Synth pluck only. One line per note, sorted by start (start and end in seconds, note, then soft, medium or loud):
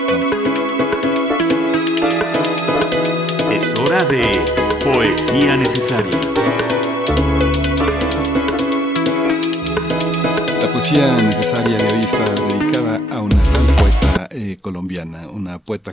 0.08 0.28 B4 medium
0.32 0.52 G#4 medium
1.40 1.59 E4 medium
1.74 2.21 E4 medium
2.92 3.12 B4 medium
3.63 3.83 B4 medium
3.86 4.06 B4 medium
4.23 4.30 B4 medium
4.34 4.42 B4 medium
4.57 4.77 G#4 medium
5.04 5.24 D#4 medium
5.28 5.36 F#4 medium
5.41 5.48 F#4 medium
6.70 6.90 B4 medium
7.41 7.61 B4 medium
7.64 7.84 B4 medium
7.88 8.08 G#4 medium
8.96 9.14 E4 medium
9.29 9.77 E4 medium
10.48 10.68 B4 medium
11.18 11.38 B4 medium
11.42 11.62 B4 medium
11.79 11.86 B4 medium
11.89 11.98 B4 medium
12.13 12.33 G#4 medium
12.60 12.80 D#4 medium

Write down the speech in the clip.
Vamos. Es hora de poesía necesaria. La poesía necesaria de hoy está dedicada a una gran poeta eh, colombiana, una poeta